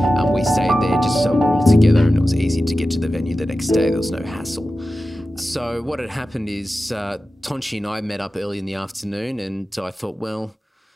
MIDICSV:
0, 0, Header, 1, 2, 480
1, 0, Start_track
1, 0, Tempo, 892857
1, 376, Tempo, 970874
1, 856, Time_signature, 3, 2, 24, 8
1, 856, Tempo, 1003344
1, 4771, End_track
2, 0, Start_track
2, 0, Title_t, "Felt piano"
2, 0, Program_c, 0, 0
2, 0, Control_c, 0, 64, 127
2, 0, Note_on_c, 0, 35, 48
2, 0, Note_on_c, 0, 42, 36
2, 0, Note_on_c, 0, 62, 35
2, 0, Note_on_c, 0, 74, 37
2, 0, Note_on_c, 0, 78, 35
2, 0, Note_on_c, 0, 81, 41
2, 18, Note_off_c, 0, 78, 0
2, 18, Note_on_c, 0, 78, 36
2, 23, Note_off_c, 0, 81, 0
2, 23, Note_on_c, 0, 81, 36
2, 123, Note_off_c, 0, 78, 0
2, 125, Note_off_c, 0, 81, 0
2, 126, Note_off_c, 0, 74, 0
2, 126, Note_on_c, 0, 74, 37
2, 248, Note_on_c, 0, 78, 33
2, 251, Note_on_c, 0, 81, 37
2, 323, Note_off_c, 0, 74, 0
2, 361, Note_off_c, 0, 78, 0
2, 362, Note_off_c, 0, 81, 0
2, 371, Note_on_c, 0, 86, 52
2, 485, Note_on_c, 0, 81, 36
2, 486, Note_on_c, 0, 78, 32
2, 561, Note_off_c, 0, 86, 0
2, 596, Note_off_c, 0, 78, 0
2, 596, Note_off_c, 0, 81, 0
2, 599, Note_on_c, 0, 74, 35
2, 689, Note_off_c, 0, 62, 0
2, 689, Note_on_c, 0, 62, 33
2, 728, Note_on_c, 0, 78, 35
2, 728, Note_on_c, 0, 81, 35
2, 801, Note_off_c, 0, 74, 0
2, 838, Note_off_c, 0, 35, 0
2, 841, Note_off_c, 0, 78, 0
2, 841, Note_off_c, 0, 81, 0
2, 849, Note_on_c, 0, 40, 38
2, 850, Note_on_c, 0, 33, 37
2, 855, Note_off_c, 0, 62, 0
2, 867, Control_c, 0, 64, 0
2, 869, Note_off_c, 0, 42, 0
2, 980, Control_c, 0, 64, 127
2, 1821, Note_on_c, 0, 64, 31
2, 1829, Note_on_c, 0, 69, 33
2, 1838, Note_on_c, 0, 71, 33
2, 2981, Note_off_c, 0, 40, 0
2, 2982, Note_off_c, 0, 33, 0
2, 3953, Note_off_c, 0, 64, 0
2, 3961, Note_off_c, 0, 69, 0
2, 3970, Note_off_c, 0, 71, 0
2, 4771, End_track
0, 0, End_of_file